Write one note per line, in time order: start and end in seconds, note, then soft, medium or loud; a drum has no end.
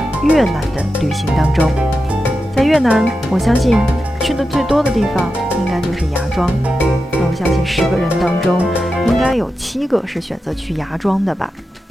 0.00 0.73 G1 medium
0.00 0.13 A5 loud
0.13 0.29 C6 loud
0.13 cowbell medium
0.13 high conga medium
0.13 maracas medium
0.29 0.51 A3 medium
0.29 0.51 A#3 medium
0.29 0.52 F4 medium
0.29 0.75 A#5 loud
0.29 cowbell loud
0.29 high conga soft
0.29 low agogo medium
0.29 maracas medium
0.46 high conga soft
0.46 low agogo loud
0.46 claves medium
0.46 maracas soft
0.62 cowbell medium
0.62 high conga medium
0.62 low timbale medium
0.62 maracas soft
0.78 1.24 G2 loud
0.78 high conga soft
0.78 low agogo medium
0.78 maracas medium
0.95 cowbell loud
0.95 high conga soft
0.95 maracas medium
1.11 high conga soft
1.11 low agogo loud
1.11 claves medium
1.11 maracas soft
1.27 2.03 C2 loud
1.27 1.73 A#4 medium
1.27 1.58 F5 medium
1.27 1.73 G5 medium
1.27 1.73 A#5 loud
1.27 cowbell medium
1.27 high conga medium
1.27 low timbale medium
1.27 low agogo medium
1.27 maracas soft
1.44 high conga medium
1.44 low agogo medium
1.44 maracas medium
1.59 1.81 A#3 medium
1.59 1.82 D4 medium
1.59 1.82 E4 medium
1.59 cowbell loud
1.59 high conga soft
1.59 low agogo loud
1.59 claves medium
1.59 maracas medium
1.76 2.07 G4 medium
1.76 2.07 C5 medium
1.76 2.07 E5 medium
1.76 2.07 G5 loud
1.76 high conga soft
1.76 low agogo medium
1.76 maracas soft
1.92 cowbell medium
1.92 high conga medium
1.92 low timbale medium
1.92 maracas soft
2.09 2.55 G2 loud
2.09 2.23 A#3 medium
2.09 2.24 D4 soft
2.09 2.24 E4 medium
2.09 2.55 A4 medium
2.09 2.54 A5 loud
2.09 high conga soft
2.09 low agogo medium
2.09 maracas medium
2.25 cowbell loud
2.25 high conga soft
2.25 low conga medium
2.25 low agogo loud
2.25 claves medium
2.25 maracas medium
2.42 high conga soft
2.42 maracas soft
2.57 3.34 F2 medium
2.57 cowbell medium
2.57 high conga medium
2.57 low timbale medium
2.57 low agogo loud
2.57 claves medium
2.57 maracas soft
2.74 cowbell medium
2.74 high conga medium
2.74 maracas medium
2.90 4.17 E3 medium
2.90 3.54 G3 medium
2.90 3.54 A3 medium
2.90 3.36 C5 medium
2.90 3.36 F5 medium
2.90 3.36 A5 medium
2.90 3.36 C6 loud
2.90 cowbell loud
2.90 high conga soft
2.90 low agogo medium
2.90 maracas medium
3.07 high conga soft
3.07 low agogo loud
3.07 claves medium
3.07 maracas soft
3.23 cowbell medium
3.23 high conga loud
3.23 low timbale medium
3.23 maracas soft
3.39 3.85 C2 loud
3.39 3.70 A4 medium
3.39 3.70 E5 medium
3.39 3.70 F5 medium
3.39 3.70 A5 medium
3.39 high conga soft
3.39 low agogo medium
3.39 maracas medium
3.55 3.70 G3 medium
3.55 3.70 A3 medium
3.55 3.71 E4 medium
3.55 cowbell loud
3.55 high conga soft
3.55 maracas medium
3.72 4.18 C5 medium
3.72 4.18 F5 medium
3.72 4.18 A5 medium
3.72 4.17 C6 loud
3.72 high conga soft
3.72 low agogo loud
3.72 claves medium
3.72 maracas soft
3.88 4.64 D2 medium
3.88 cowbell medium
3.88 high conga medium
3.88 low timbale medium
3.88 low agogo medium
3.88 maracas soft
4.04 low agogo medium
4.04 maracas medium
4.20 4.42 F3 medium
4.20 4.42 C4 medium
4.20 4.43 E4 medium
4.20 cowbell loud
4.20 high conga soft
4.20 low agogo loud
4.20 claves medium
4.20 maracas loud
4.37 high conga soft
4.37 low agogo medium
4.37 maracas soft
4.53 4.99 C5 medium
4.53 4.99 F5 medium
4.53 4.99 A5 medium
4.53 4.99 C6 loud
4.53 cowbell medium
4.53 high conga medium
4.53 low timbale medium
4.53 maracas soft
4.69 5.15 A1 medium
4.69 high conga soft
4.69 low agogo medium
4.69 maracas medium
4.86 cowbell loud
4.86 high conga soft
4.86 low conga medium
4.86 low agogo loud
4.86 claves medium
4.86 maracas loud
5.01 5.32 A4 medium
5.01 5.32 D5 medium
5.01 5.32 F5 medium
5.01 5.32 A5 loud
5.01 high conga soft
5.01 low conga medium
5.01 maracas soft
5.18 5.94 G1 medium
5.18 cowbell medium
5.18 high conga medium
5.18 low timbale medium
5.18 low agogo loud
5.18 claves medium
5.18 maracas soft
5.34 5.80 A#4 medium
5.34 5.80 F5 medium
5.34 5.80 G5 medium
5.34 5.80 A#5 loud
5.34 cowbell medium
5.34 maracas medium
5.50 5.97 G3 medium
5.50 5.97 A#3 medium
5.50 5.97 F4 medium
5.50 cowbell loud
5.50 high conga soft
5.50 low agogo medium
5.50 maracas medium
5.67 high conga soft
5.67 low agogo loud
5.67 claves medium
5.67 maracas soft
5.83 cowbell medium
5.83 high conga loud
5.83 low timbale medium
5.83 maracas soft
5.99 6.45 D2 loud
5.99 high conga soft
5.99 low agogo medium
5.99 maracas medium
6.16 cowbell loud
6.16 high conga soft
6.16 maracas loud
6.31 high conga soft
6.31 low agogo loud
6.31 claves medium
6.31 maracas soft
6.48 6.78 C2 loud
6.48 cowbell medium
6.48 high conga medium
6.48 low timbale medium
6.48 low agogo medium
6.48 maracas soft
6.64 6.79 A#4 medium
6.64 6.80 E5 medium
6.64 6.80 G5 medium
6.64 6.79 A#5 medium
6.64 low agogo medium
6.64 maracas medium
6.80 6.93 C2 loud
6.80 6.91 G4 loud
6.80 6.91 A#4 loud
6.80 6.91 C5 loud
6.80 cowbell loud
6.80 high conga loud
6.80 high timbale loud
6.80 claves loud
6.80 maracas loud
7.13 7.25 C2 loud
7.13 7.23 G4 loud
7.13 7.23 A#4 loud
7.13 7.23 C5 loud
7.13 cowbell loud
7.13 high conga loud
7.13 high timbale loud
7.13 claves loud
7.13 maracas medium
7.45 7.58 C2 loud
7.45 7.56 G4 loud
7.45 7.56 A#4 loud
7.45 7.56 C5 loud
7.45 cowbell loud
7.45 high conga loud
7.45 high timbale loud
7.45 claves loud
7.45 maracas loud
7.78 7.90 C2 loud
7.78 7.89 G4 loud
7.78 7.87 G4 medium
7.78 7.88 A#4 loud
7.78 7.88 C5 loud
7.78 7.86 E5 loud
7.78 cowbell loud
7.78 high conga loud
7.78 high timbale loud
7.78 claves loud
7.78 maracas medium
7.96 8.10 F4 medium
7.96 8.10 D5 medium
8.10 8.24 F3 medium
8.10 8.28 E4 medium
8.10 8.24 F4 medium
8.10 8.27 C5 medium
8.10 8.24 F5 medium
8.10 cowbell loud
8.10 high conga soft
8.10 low agogo medium
8.10 maracas loud
8.27 8.54 A3 medium
8.27 8.58 F4 medium
8.27 8.54 A4 medium
8.27 8.54 C5 medium
8.27 8.58 D5 medium
8.27 high conga soft
8.27 low agogo loud
8.27 claves medium
8.27 maracas soft
8.43 cowbell medium
8.43 high conga loud
8.43 low timbale medium
8.43 maracas soft
8.59 9.04 F2 medium
8.59 8.86 F3 medium
8.59 8.93 E4 medium
8.59 8.86 A4 medium
8.59 8.92 C5 loud
8.59 8.86 E5 medium
8.59 high conga soft
8.59 low agogo medium
8.59 maracas medium
8.75 cowbell loud
8.75 high conga soft
8.75 maracas loud
8.92 9.05 F3 medium
8.92 9.08 E4 medium
8.92 9.05 F4 medium
8.92 9.08 C5 medium
8.92 9.05 F5 medium
8.92 high conga soft
8.92 low agogo loud
8.92 claves medium
8.92 maracas soft
9.08 9.33 D2 loud
9.08 9.21 A3 medium
9.08 9.22 A4 medium
9.08 9.25 A4 medium
9.08 9.22 C5 medium
9.08 9.25 E5 loud
9.08 cowbell medium
9.08 high conga medium
9.08 low timbale medium
9.08 low agogo medium
9.08 maracas soft
9.24 9.33 A3 medium
9.24 9.33 A4 medium
9.24 9.33 C5 medium
9.24 9.33 F5 loud
9.24 high conga medium
9.24 low agogo medium
9.24 maracas medium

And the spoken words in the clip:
越南的旅行当中。在越南，我相信去的最多的地方应该就是芽庄。那我相信十个人当中，应该有七个是选择去芽庄的吧？